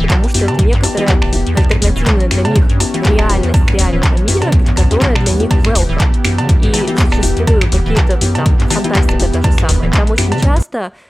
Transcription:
Already playing: E3 B3 G4
0.10 kick, clap, closed hi-hat, cowbell
0.24 closed hi-hat
0.34 F#2 B3 E4 G4, open hi-hat
0.48 D3, closed hi-hat, cowbell
0.59 E2, kick, closed hi-hat
0.73 G2, clap, closed hi-hat
0.83 E2 B3 E4 G4, open hi-hat, cowbell
0.97 E3 B3 E4 G4, closed hi-hat
1.08 D2, kick, clap, closed hi-hat
1.22 D1 E1, finger snap, cowbell
1.33 E1 F#2 B3 E4 G4, open hi-hat
1.46 E2, closed hi-hat
1.57 E2 C#4, kick, closed hi-hat, cowbell
1.71 G2, finger snap, closed hi-hat
1.82 E1 D2, open hi-hat
1.96 D1 E3
2.06 kick, clap, closed hi-hat, cowbell
2.20 closed hi-hat
2.31 F#2 B3 E4 G4, finger snap, open hi-hat
2.45 D3, closed hi-hat, cowbell
2.56 E2, kick, closed hi-hat
2.69 G2, closed hi-hat
2.80 E2 B3 E4 G4, open hi-hat, cowbell
2.94 E3 B3 E4 G4, closed hi-hat
3.05 D2, kick, clap, closed hi-hat
3.19 D1 E1, finger snap, cowbell
3.29 E1 F#2 B3 E4 G4, open hi-hat
3.43 E2, closed hi-hat
3.54 E2, kick, closed hi-hat, cowbell
3.68 G2, finger snap, closed hi-hat
3.79 E1 D2, open hi-hat
3.92 D1 E3
4.03 kick, clap, closed hi-hat, cowbell
4.17 closed hi-hat
4.28 F#2 B3 E4 G4, open hi-hat
4.42 D3, closed hi-hat, cowbell
4.52 E2, kick, closed hi-hat
4.66 G2, clap, closed hi-hat
4.77 B1 E2, open hi-hat, cowbell
4.91 E2 B3 E4 G4, closed hi-hat
5.02 D2, kick, clap, closed hi-hat
5.15 B2, finger snap, cowbell
5.26 D2, open hi-hat
5.40 G2 B3 E4 G4, closed hi-hat
5.51 E2 G4, kick, closed hi-hat, cowbell
5.65 G2, finger snap, closed hi-hat
5.75 E1 D2, open hi-hat
5.89 D1 E3
6.00 kick, clap, closed hi-hat, cowbell
6.14 closed hi-hat
6.24 F#2 B3 E4 G4, finger snap, open hi-hat
6.38 D3, closed hi-hat, cowbell
6.49 E2, kick, closed hi-hat
6.63 G2, closed hi-hat
6.74 E3 B3 E4 G4, open hi-hat, cowbell
6.87 E3 B3 E4 G4, closed hi-hat
6.98 D2, kick, clap, closed hi-hat
7.12 D1 E1, finger snap, cowbell
7.23 E1 F#2 B3 E4 G4, open hi-hat
7.37 E2, closed hi-hat
7.47 kick, closed hi-hat, cowbell
7.61 G2, finger snap, closed hi-hat
7.72 E1 D2, open hi-hat
7.86 D1 E3
7.97 kick, clap, closed hi-hat, cowbell
8.11 closed hi-hat
8.21 F#2 B3 E4 G4, open hi-hat
8.35 D3, closed hi-hat, cowbell
8.46 E2, kick, closed hi-hat
8.60 G2, clap, closed hi-hat
8.70 E3 B3 E4 G4, open hi-hat, cowbell
8.84 E3 B3 E4 G4, closed hi-hat
8.95 D2, kick, clap, closed hi-hat
9.09 D1 E1, finger snap, cowbell
9.20 E1 F#2 B3 E4 G4, open hi-hat
9.33 E2, closed hi-hat
9.44 E2 B4, kick, closed hi-hat, cowbell
9.58 G2, finger snap, closed hi-hat
9.69 E1 D2, open hi-hat
9.83 D1 E3
9.93 kick, clap, closed hi-hat, cowbell
10.07 closed hi-hat
10.18 F#2 B3 E4 G4, finger snap, open hi-hat
10.32 D3, closed hi-hat, cowbell
10.43 E2, kick, closed hi-hat
10.56 G2, closed hi-hat

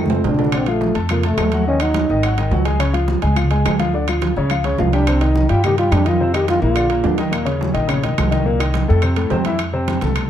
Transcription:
Already playing: F2 A3
0.06 low conga
0.10 C4 C5, low timbale
0.24 A#1 D4, low conga, low timbale
0.34 D3, low conga
0.38 D4, low timbale
0.44 low conga
0.52 D3 C4 D4 D5, high conga, high timbale, claves
0.66 F3 A3 F4 F5, high conga, high timbale
0.81 high conga, low timbale
0.94 F2 A3 A4 A5, high conga, high timbale
1.09 F3 A#3 F4 F5, high conga, low conga, high timbale, claves
1.23 A3 A4 A5, high conga, low conga, high timbale
1.37 D#2, high conga, high timbale, low timbale, claves
1.52 F#3 F#4 F#5, high conga, high timbale
1.67 D#3 C#4 D#4 D#5, high conga
1.80 F#3 D#4 F#4 F#5, high conga, high timbale, claves
1.94 high conga, high timbale, low timbale
2.09 G#1 D#3 D#4 D#5, high conga
2.23 F#3 F#4 F#5, high timbale, claves
2.38 D#3 D#4 D#5, high conga, high timbale
2.51 C#2 F#3 F#4 F#5, high conga, low timbale
2.65 G#3 G#4 G#5, high conga, high timbale
2.79 C#3 C#4 C#5, high conga, high timbale, claves
2.93 F3 F4 F5, high conga, high timbale
3.08 high conga, low timbale
3.22 C#2 G#3 G#4 G#5, high conga, high timbale
3.36 F3 F4 F5, high conga, low conga, high timbale, claves
3.51 G#3 G#4 G#5, high conga, low conga, high timbale
3.65 D2, high conga, high timbale, low timbale, claves
3.79 F3 F4 F5, high conga, high timbale
3.94 D3 D4 D5, high conga
4.08 F3 F4 F5, high timbale, claves
4.22 high conga, high timbale, low timbale
4.36 C#2 C#3 C#4 C#5, high conga
4.50 F3 F4 F5, high conga, high timbale, claves
4.64 C#3 C#4 C#5, high conga, high timbale
4.78 C2 F3 F4 F5, high conga, low timbale
4.92 G3 D4 G4 G5, high conga, high timbale
5.07 C3 C4 C5, high timbale, claves
5.21 D#3 D#4 D#5, high conga, high timbale
5.35 high conga, low timbale
5.49 G2 G3 F4 G4 G5, high timbale
5.64 D#3 D#4 G4 D#5, high conga, low conga, high timbale, claves
5.78 G3 F4 G4 G5, high conga, high timbale
5.91 F2 D4, high conga, high timbale, low timbale, claves
6.05 D#3 D#4 F4 D#5, high conga, high timbale
6.20 C3 C4 C5, high conga
6.34 D#3 D#4 G4 D#5, high conga, high timbale, claves
6.48 F4, high conga, high timbale, low timbale
6.62 A#1 A#2 A#3 F4 A#4, high conga
6.75 D3 D4 D5, high conga, high timbale, claves
6.89 A#2 A#3 A#4, high conga, high timbale
7.03 D#2 D3 D4 D5, high conga, low timbale
7.18 D#3 D#4 D#5, high conga, high timbale
7.31 A#2 A#3 A#4, high conga, high timbale, claves
7.45 C#3 C#4 C#5, high conga, high timbale
7.61 high conga, low timbale
7.74 A#1 D#3 D#4 D#5, high conga, high timbale
7.87 C#3 C#4 C#5, high conga, low conga, high timbale, claves
8.03 D#3 D#4 D#5, high conga, low conga, high timbale
8.18 C2, high conga, high timbale, low timbale, claves
8.31 D#3 D#4 D#5, high conga, high timbale
8.45 A#2 A#3 A#4, high conga
8.60 D#3 D#4 D#5, high timbale, claves
8.74 high conga, high timbale, low timbale
8.88 F2 A2 A3 A4, high conga
9.02 C3 C4 C5, high conga, high timbale, claves
9.16 A2 A3 A4, high conga, high timbale
9.30 F2 C3 C4 C5, high conga, low timbale
9.45 E3 E4 E5, high conga, high timbale
9.59 high conga, high timbale, claves
9.73 C3 C4 C5, high conga
9.88 high conga, high timbale, low timbale
10.01 C2 A3 A4 A5, high conga, high timbale
10.16 high conga, low conga, high timbale, claves

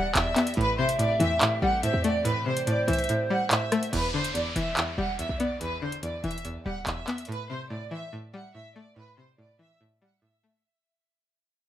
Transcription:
Already playing: D1 E2 D3 E3 G3 B3 D4 G4 D5 F#5
0.15 E1 E2 E5, clap, closed hi-hat
0.36 B3, clap, closed hi-hat
0.47 closed hi-hat
0.54 A1 A2 E3 A3 C4 G4 B4, closed hi-hat
0.61 closed hi-hat
0.78 C3 C5 E5
0.89 closed hi-hat
0.98 A2 D5, closed hi-hat
1.20 E2 E3 E5, closed hi-hat
1.41 A2, clap, closed hi-hat
1.62 A1 G3 F#5
1.83 A2 C5 E5, closed hi-hat
1.94 E2
2.03 A3 D5, closed hi-hat
2.25 A2 B4, closed hi-hat
2.36 C3
2.46 C3 C5
2.57 closed hi-hat
2.67 A2 D5, closed hi-hat
2.88 C2 E3 E5, closed hi-hat
2.93 closed hi-hat
2.99 closed hi-hat
3.04 closed hi-hat
3.09 A2, closed hi-hat
3.30 G3 F#5
3.51 A2 E5, clap, closed hi-hat
3.72 A3, cross-stick, closed hi-hat
3.83 closed hi-hat
3.93 E1 E2 B4, closed hi-hat, crash, downlifter
4.14 D3 C5
4.24 closed hi-hat
4.34 E2 D5, closed hi-hat
4.56 E1 E3 E5, closed hi-hat
4.77 E2, clap, closed hi-hat
4.98 E1 G3 F#5
5.19 E2 E5, closed hi-hat
5.29 B1
5.39 B3 D5, closed hi-hat
5.61 E2 B4, closed hi-hat
5.71 G1
5.82 D3 C5
5.92 closed hi-hat
5.98 B1
6.03 E2 D5, closed hi-hat
6.24 E1 E3 E5, closed hi-hat
6.31 closed hi-hat
6.38 closed hi-hat
6.45 E2, closed hi-hat
6.55 E2
6.65 D1 G3 F#5
6.87 E1 E2 E5, clap, closed hi-hat
7.08 B3, clap, closed hi-hat
7.18 closed hi-hat
7.25 A2 B4, closed hi-hat
7.32 closed hi-hat
7.49 C3 C5
7.70 A2 D5
7.91 E3 E5
8.13 A2
8.33 G3 F#5
8.54 A2 E5
8.75 A3 D5
8.96 A2 B4
9.17 C3 C5
9.38 A2 D5
9.59 E3 E5
9.81 A2
10.01 G3 F#5
10.22 A2 E5
10.43 A3

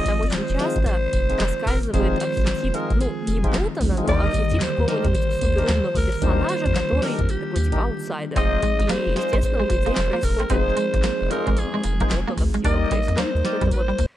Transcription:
Already playing: D#3 F3 G#3 C4 F4 D#5
0.06 kick, closed hi-hat, tambourine
0.23 G#1, closed hi-hat
0.28 D5, clap
0.32 F1 C5, snare, clap, closed hi-hat, tambourine
0.50 F1
0.59 C4 D#4 F4 G#4, snare, closed hi-hat
0.76 G#1, kick, closed hi-hat
0.86 C5, kick, closed hi-hat, tambourine
1.13 F1, kick, closed hi-hat, tambourine
1.29 C4 D#4 F4 G#4, closed hi-hat
1.39 F1, snare, clap, closed hi-hat, tambourine
1.66 E1 A#4, kick, open hi-hat, tambourine
1.83 closed hi-hat
1.93 F1 D#3 F3 G#3 C4 D#4 F4 G#4 C5, kick, closed hi-hat, tambourine
2.20 closed hi-hat, tambourine
2.37 G#1, kick, closed hi-hat
2.46 F1, snare, clap, closed hi-hat, tambourine
2.64 F1
2.73 C4 D#4 F4 G#4 A#4, closed hi-hat
2.90 G#1, kick, closed hi-hat
3.01 G#4, closed hi-hat, tambourine
3.27 F1, closed hi-hat, tambourine
3.44 C4 D#4 F4 G#4, kick, closed hi-hat
3.53 F1, snare, clap, closed hi-hat, tambourine
3.80 D2 D#3 F3 G#3 C4 D4, kick, open hi-hat, tambourine
3.97 C4 D#4 F4 G#4, closed hi-hat
4.07 D#2 D3 D#3 G3 A#3 D4 D#4 G4 A#4 D#5, kick, closed hi-hat, tambourine
4.34 kick, closed hi-hat, tambourine
4.51 F2, closed hi-hat
4.60 D#2 C5, snare, clap, closed hi-hat, tambourine
4.78 D#2
4.88 D4 D#4 G4 A#4 C5, snare, closed hi-hat
5.04 F2, kick, closed hi-hat
5.15 kick, closed hi-hat, tambourine
5.41 D#2, kick, closed hi-hat, tambourine
5.58 D4 D#4 G4 A#4, closed hi-hat
5.68 D#2, snare, clap, closed hi-hat, tambourine
5.95 D2 A#4, kick, open hi-hat, tambourine
6.12 closed hi-hat
6.21 D#2 D#3 G3 A#3 D4 D#4 F4 G4 A#4 C5, kick, closed hi-hat, tambourine
6.49 closed hi-hat, tambourine
6.66 F2, kick, closed hi-hat
6.75 D#2, snare, clap, closed hi-hat, tambourine
6.92 D#2
7.02 D4 D#4 G4 A#4, snare, open hi-hat
7.19 F2, kick, closed hi-hat
7.29 G4, closed hi-hat, tambourine
7.56 D#2, closed hi-hat, tambourine
7.72 D4 D#4 G4 A#4, kick, closed hi-hat
8.36 F1 F3 G#3 C4 D#4 F4 G#4 C5 D#5, kick, closed hi-hat, tambourine
8.62 G#3, kick, closed hi-hat, tambourine
8.79 G#1, muted clean electric guitar stroke, closed hi-hat
8.89 F1 A#3 C5, snare, clap, closed hi-hat, tambourine
9.07 F1
9.16 D#4 F4 G#4 C5, muted clean electric guitar stroke, snare, closed hi-hat
9.33 G#1 G#3, kick, closed hi-hat
9.43 C5, kick, closed hi-hat, tambourine
9.60 G#3
9.69 F1, muted clean electric guitar stroke, kick, closed hi-hat, tambourine
9.86 A#3 D#4 F4 G#4 C5, closed hi-hat
9.96 F1, snare, clap, closed hi-hat, tambourine
10.13 A#3
10.23 E1 A#4, muted clean electric guitar stroke, kick, open hi-hat, tambourine
10.39 C4, closed hi-hat
10.50 F1 F3 G#3 C4 D#4 F4 G#4 C5, kick, closed hi-hat, tambourine
10.77 G#3, closed hi-hat, tambourine
10.94 G#1, muted clean electric guitar stroke, kick, closed hi-hat
11.03 F1 A#3, snare, clap, closed hi-hat, tambourine
11.21 F1
11.30 D#4 F4 G#4 A#4 C5, muted clean electric guitar stroke, closed hi-hat
11.47 G#1 G#3, kick, closed hi-hat
11.57 G#4, closed hi-hat, tambourine
11.74 G#3
11.83 F1, muted clean electric guitar stroke, closed hi-hat, tambourine
12.00 A#3 D#4 F4 G#4 C5, kick, closed hi-hat
12.10 F1, snare, clap, closed hi-hat, tambourine
12.28 A#3
12.37 D2, muted clean electric guitar stroke, kick, open hi-hat, tambourine
12.54 G#3, closed hi-hat
12.64 D#2 G3 A#3 D4 D#4 G4 A#4 D5 D#5, kick, closed hi-hat, tambourine
12.91 G3, kick, closed hi-hat, tambourine
13.08 F2, muted clean electric guitar stroke, closed hi-hat
13.17 D#2 A#3 C5, snare, clap, closed hi-hat, tambourine
13.35 D#2
13.45 D#4 G4 A#4 D5, muted clean electric guitar stroke, snare, closed hi-hat
13.61 F2 G3, kick, closed hi-hat
13.71 C5, kick, closed hi-hat, tambourine
13.88 G3
13.98 D#2, muted clean electric guitar stroke, kick, closed hi-hat, tambourine

